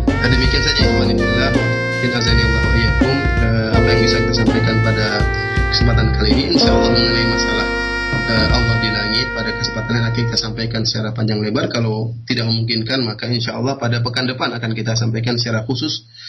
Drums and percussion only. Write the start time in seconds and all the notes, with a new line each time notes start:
0.08 snare, closed hi-hat
0.32 kick
0.45 kick, closed hi-hat
0.81 kick, closed hi-hat
1.04 closed hi-hat
1.18 closed hi-hat
1.54 snare, closed hi-hat
1.92 open hi-hat
2.15 closed hi-hat
2.27 kick, closed hi-hat
2.63 kick, closed hi-hat
2.88 kick
3.01 snare, closed hi-hat
3.25 kick
3.37 kick, closed hi-hat
3.73 kick, closed hi-hat
3.97 closed hi-hat
4.11 closed hi-hat
4.46 snare, closed hi-hat
4.84 open hi-hat
5.08 closed hi-hat
5.19 kick, closed hi-hat
5.56 kick, closed hi-hat
5.81 kick
6.31 snare
6.55 snare
6.66 kick, crash
8.12 mid tom
8.37 floor tom
8.50 kick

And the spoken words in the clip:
Demikian saja ikhwani fillah wa azani Allah wa iyyakum. Uh, apa yang bisa kita sampaikan pada kesempatan kali ini? Insyaallah mengenai masalah uh, Allah di langit. Pada kesempatan yang akan kita sampaikan secara panjang lebar. Kalau tidak memungkinkan maka insyaallah pada pekan depan akan kita sampaikan secara khusus